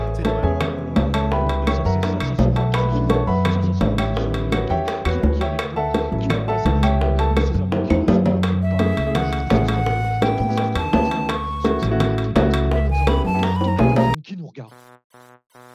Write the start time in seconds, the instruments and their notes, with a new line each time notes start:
Already playing: upright bass A1, grand piano G#4 C#5 E5 G#5
0.07 high bongo, high conga
0.25 grand piano A4 C#5 E5 A5, high bongo, high conga, high timbale
0.42 upright bass E2, grand piano G#3 B3 C#4 G#4 C#5 E5 G#5, high bongo, high conga
0.61 high bongo, high conga, low conga, high timbale, claves
0.78 high bongo, high conga
0.96 upright bass C#2, high bongo, low bongo, high conga, high timbale, low timbale
1.14 grand piano A4 C#5 E5 A5, high conga, high timbale, claves
1.31 grand piano G3 B3 E4 B4 E5 G5 B5, high bongo
1.49 high bongo, high conga, high timbale
1.67 grand piano C#5 E5 G5 C#6, high bongo, high conga, high timbale, claves
1.85 upright bass F#2, grand piano A#4 E5 F#5 A#5, high bongo, high conga
2.03 grand piano A#3 D4 E4, high bongo, high conga, high timbale
2.20 upright bass C2, high bongo, high conga, high timbale, claves
2.38 upright bass B1, high bongo, low bongo, high conga, low timbale
2.56 grand piano A4 E5 F#5 A5, high timbale
2.74 grand piano B4 E5 F#5 B5, high bongo, high conga, high timbale, claves
2.91 grand piano A3 C#4 D4 E4, high bongo, high conga
3.09 grand piano C#5 F#5 A5 C#6, high bongo, high conga, high timbale
3.27 upright bass F#2, grand piano B4 E5 F#5 B5, high bongo, high conga
3.45 high bongo, high conga, low conga, high timbale, claves
3.63 high bongo, high conga, low conga
3.81 upright bass A1, grand piano A3 C#4 D4 E4, high bongo, low bongo, high conga, high timbale, low timbale
3.98 grand piano G4 C#5 E5 G5, high conga, high timbale, claves
4.16 grand piano G3 B3 C#4 E4, high bongo, high conga
4.34 high bongo, high conga, high timbale
4.52 grand piano F#4 B4 C#5 F#5, high bongo, high conga, high timbale, claves
4.70 upright bass E2, grand piano G4 C#5 E5 G5, high bongo, high conga
4.88 high bongo, high conga, high timbale
5.05 upright bass E2, grand piano F#4 B4 C#5 F#5, high bongo, high conga, high timbale, claves
5.23 upright bass D2, high bongo, low bongo, high conga
5.41 grand piano G4 C#5 E5 G5, high timbale
5.59 high bongo, high conga, high timbale, claves
5.76 grand piano A4 E5 F#5 A5, high bongo, high conga
5.94 high bongo, high conga, high timbale
6.12 upright bass A1, grand piano F#3 C#4 E4, high bongo, high conga
6.29 grand piano F#4 C#5 D5 F#5, high bongo, high conga, low conga, high timbale, claves
6.48 grand piano A4 E5 F#5 A5, high bongo, high conga
6.65 upright bass C#2, high bongo, low bongo, high conga, high timbale
6.83 grand piano G4 C#5 E5 G5, high conga, high timbale, claves
7.01 grand piano G3 B3 E4, high bongo
7.19 grand piano A4 A5, high bongo, high conga, high timbale
7.36 high bongo, high conga, high timbale, claves
7.54 upright bass F#2, high bongo, high conga
7.71 grand piano G3 A#3 E4, high bongo, high conga, high timbale
7.90 upright bass E2, high bongo, high conga, high timbale, claves
8.08 upright bass F#2, high bongo, low bongo, low timbale
8.26 low conga, low timbale
8.43 high bongo, high conga, high timbale
8.61 flute E5, high conga
8.79 grand piano A3 C#4 E4 G#4, high bongo, high conga, high timbale, low timbale
8.97 upright bass C#2, high conga, high timbale
9.06 grand piano A3 C#4 E4 G#4
9.15 flute F#5, high bongo, high conga, low conga, high timbale
9.33 high conga, high timbale
9.50 upright bass A1, grand piano A3 C#4 E4 G#4, high bongo, low bongo, high conga, high timbale, low timbale
9.68 flute F#5, high conga, high timbale
9.86 high bongo, high conga
10.04 high bongo, high conga
10.21 grand piano B3 C#4 E4 G4, flute G5, high bongo, high conga, high timbale, low timbale
10.39 upright bass A2, high bongo
10.48 grand piano B3 C#4 E4 G4
10.58 high bongo, high conga, high timbale
10.75 upright bass E2, flute A5, high bongo, high conga, high timbale
10.92 upright bass D2, grand piano B3 C#4 E4 G4, high bongo, low bongo, high conga, low timbale
11.11 high timbale
11.29 flute C#6, high bongo, high conga, high timbale
11.47 high conga
11.64 grand piano A3 C#4 E4 F#4, high bongo, high conga, high timbale, low timbale
11.82 upright bass A1, high conga, high timbale
11.90 grand piano A3 C#4 E4 F#4
12.00 high bongo, high conga, low conga, high timbale
12.18 high conga, high timbale
12.35 upright bass C#2, grand piano A3 C#4 E4 F#4, high bongo, low bongo, high conga, high timbale, low timbale
12.54 high timbale
12.71 flute E5, high bongo, high conga
12.89 flute G#5, high bongo, high conga
13.07 grand piano B3 C#4 E4 G4, flute B5, high bongo, high conga, high timbale, low timbale
13.25 upright bass F#2, flute A5, high bongo
13.33 grand piano B3 C#4 E4 G4
13.43 flute A#5, high bongo, high conga, high timbale
13.56 flute B5
13.61 high bongo, high conga, high timbale
13.68 flute A#5
13.78 upright bass B1, grand piano A#3 C#4 E4 G#4, flute G#5, high bongo, low bongo, high conga, low timbale
13.96 flute A#5, high conga, low timbale